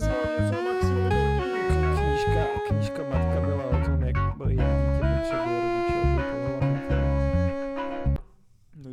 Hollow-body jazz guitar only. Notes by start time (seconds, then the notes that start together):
0.09 C#4 F#4 C#5
0.24 muted hollow-body jazz guitar stroke
0.39 muted hollow-body jazz guitar stroke
0.53 muted hollow-body jazz guitar stroke
0.67 muted hollow-body jazz guitar stroke
0.81 C#4 F#4 C#5
0.96 C#4 F#4 A#4
1.10 muted hollow-body jazz guitar stroke
1.25 muted hollow-body jazz guitar stroke
1.39 C#4 F#4 C#5
1.53 C#4 F#4 A#4
1.68 muted hollow-body jazz guitar stroke
1.83 C#4 F#4 C#5
1.98 muted hollow-body jazz guitar stroke
2.12 muted hollow-body jazz guitar stroke
2.27 muted hollow-body jazz guitar stroke
2.41 C#4 F#4 A#4
2.56 muted hollow-body jazz guitar stroke
2.71 muted hollow-body jazz guitar stroke
2.85 muted hollow-body jazz guitar stroke
3.00 muted hollow-body jazz guitar stroke
3.14 C#4 F#4 A#4
3.29 C#4 F#4 A#4
3.43 muted hollow-body jazz guitar stroke
3.58 muted hollow-body jazz guitar stroke
3.72 C#4 F#4 A#4
3.86 muted hollow-body jazz guitar stroke
4.01 muted hollow-body jazz guitar stroke
4.15 C#4 F#4 C#5
4.30 muted hollow-body jazz guitar stroke
4.44 muted hollow-body jazz guitar stroke
4.58 D#4 F4 B4
4.73 muted hollow-body jazz guitar stroke
4.87 muted hollow-body jazz guitar stroke
5.02 D#4 F4 B4
5.16 muted hollow-body jazz guitar stroke
5.31 D#4 F4 B4
5.45 muted hollow-body jazz guitar stroke
5.60 muted hollow-body jazz guitar stroke
5.75 muted hollow-body jazz guitar stroke
5.89 muted hollow-body jazz guitar stroke
6.18 D#4 F4 B4
6.32 muted hollow-body jazz guitar stroke
6.46 muted hollow-body jazz guitar stroke
6.60 D#4 F4 B4
6.75 D#4 F4 C#5
6.90 D#4 F4 B4
7.33 muted hollow-body jazz guitar stroke
7.48 muted hollow-body jazz guitar stroke
7.62 muted hollow-body jazz guitar stroke
7.76 D#4 F4 B4
7.91 D#4 F4 B4
8.05 muted hollow-body jazz guitar stroke